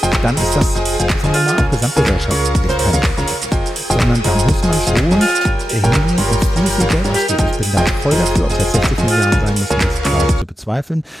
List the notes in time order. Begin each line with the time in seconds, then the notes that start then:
Already playing: G#4 G5 D#6
0.02 F1 F3 F4 G#4 C5 D#5 G5, snare, shaker
0.13 kick, snare, clap, closed hi-hat, shaker
0.28 shaker
0.37 F1 F3 F4 G#4 C5 D#5 A#5, snare, closed hi-hat, open hi-hat
0.51 closed hi-hat, shaker
0.61 kick, closed hi-hat, shaker
0.75 F1 F3 F4 G#4 C5 D#5 G#5, snare, closed hi-hat, shaker
0.85 closed hi-hat, open hi-hat
1.00 F1 F3 F4 G#4 C5 D#5 F5, closed hi-hat, shaker
1.10 kick, snare, clap, closed hi-hat, shaker
1.24 F1 F3 F4 G#4 C5 D#5 G#5, snare, closed hi-hat, shaker
1.34 F4, closed hi-hat, open hi-hat
1.47 snare, closed hi-hat, shaker
1.58 C#2 C#3 F4 G#4 A#4 C#5 F5 G#5 C#6, kick, closed hi-hat, shaker
1.72 snare, closed hi-hat, shaker
1.82 closed hi-hat, open hi-hat
1.96 C#2 C#3 F4 G#4 A#4 C#5 G#5, shaker
2.06 A#4, kick, snare, clap, closed hi-hat, shaker
2.21 shaker
2.31 C#2 C#3 F4 G#4 A#4 C#5 C#6, closed hi-hat, open hi-hat
2.46 shaker
2.55 kick, closed hi-hat, shaker
2.69 C#2 C#3 F4 G#4 A#4 C5 C#5 A#5, snare, closed hi-hat, shaker
2.79 C5, closed hi-hat, open hi-hat
2.93 C#2 C#3 F4 G#4 A#4 C#5 F5, snare, closed hi-hat, shaker
3.03 kick, snare, clap, closed hi-hat, open hi-hat, shaker
3.17 C#2 C#3 F4 G#4 A#4 C#5 A#5, snare, closed hi-hat, shaker
3.28 snare, closed hi-hat, open hi-hat
3.41 snare, closed hi-hat, shaker
3.52 F1 F3 F4 G#4 C5 D#5 G5 D#6, kick, closed hi-hat, shaker
3.66 closed hi-hat, shaker
3.76 closed hi-hat, open hi-hat
3.90 F1 F3 F4 G#4 C5 D#5 G5, snare, shaker
4.00 kick, snare, clap, closed hi-hat, shaker
4.15 shaker
4.24 F1 F3 F4 G#4 C5 D#5 A#5, snare, closed hi-hat, open hi-hat
4.39 closed hi-hat, shaker
4.48 kick, closed hi-hat, shaker
4.63 F1 F3 F4 G#4 C5 D#5 G#5, snare, closed hi-hat, shaker
4.73 closed hi-hat, open hi-hat
4.87 F1 F3 F4 G#4 C5 D#5 F5, closed hi-hat, shaker
4.97 kick, snare, clap, closed hi-hat, shaker
5.11 F2 F3 F4 G#4 C5 D#5 G#5, snare, closed hi-hat, shaker
5.21 F4, snare, closed hi-hat, open hi-hat
5.28 snare, closed hi-hat
5.35 snare, closed hi-hat, shaker
5.40 snare, closed hi-hat
5.45 G1 G3 F4 G4 A#4 C#5 G5 F6, kick, closed hi-hat, shaker
5.59 snare, closed hi-hat, shaker
5.69 closed hi-hat, open hi-hat
5.83 G1 G3 F4 G4 A#4 C#5 G5, shaker
5.93 A#4, kick, snare, clap, closed hi-hat, shaker
6.08 shaker
6.17 G1 G3 F4 G4 A#4 C#5 C6, closed hi-hat, open hi-hat
6.33 shaker
6.42 kick, closed hi-hat, shaker
6.56 G1 G3 F4 G4 A#4 C#5 A#5, snare, closed hi-hat, shaker
6.66 closed hi-hat, open hi-hat
6.80 G1 G3 F4 G4 A#4 C#5 F5, snare, closed hi-hat, shaker
6.90 kick, snare, clap, closed hi-hat, open hi-hat, shaker
7.04 G2 G3 F4 G4 A#4 C#5 A#5, snare, closed hi-hat, shaker
7.14 G4, snare, closed hi-hat, open hi-hat
7.28 D#4, snare, closed hi-hat, shaker
7.38 F1 F3 D#4 F4 G#4 C5 D#5 G5 D#6, kick, closed hi-hat, shaker
7.53 closed hi-hat, shaker
7.63 closed hi-hat, open hi-hat
7.77 F1 F3 F4 G#4 C5 D#5 G5, snare, shaker
7.87 kick, snare, clap, closed hi-hat, shaker
8.02 shaker
8.11 F1 F3 F4 G#4 C5 D#5 A#5, closed hi-hat, open hi-hat
8.25 closed hi-hat, shaker
8.35 kick, closed hi-hat, shaker
8.49 F1 F3 F4 G#4 C5 D#5 G#5, snare, closed hi-hat, shaker
8.60 closed hi-hat, open hi-hat
8.74 F1 F3 F4 G#4 C5 D#5 F5, closed hi-hat, shaker
8.83 kick, snare, clap, closed hi-hat, shaker
8.98 F2 F3 F4 G#4 C5 D#5 G#5, snare, closed hi-hat, shaker
9.08 F4, closed hi-hat, open hi-hat
9.22 snare, closed hi-hat, shaker
9.32 C#2 C#3 F4 G#4 A#4 C#5 F5 G#5 C#6, kick, closed hi-hat, shaker
9.46 snare, closed hi-hat, shaker
9.56 closed hi-hat, open hi-hat
9.70 C#2 C#3 F4 G#4 A#4 C#5 G#5, closed hi-hat, shaker
9.80 A#4, kick, snare, clap, closed hi-hat, shaker
9.95 shaker
10.05 C#2 C#3 F4 G#4 A#4 C#5 C#6, clap, closed hi-hat, open hi-hat
10.19 snare, shaker
10.28 kick, closed hi-hat, shaker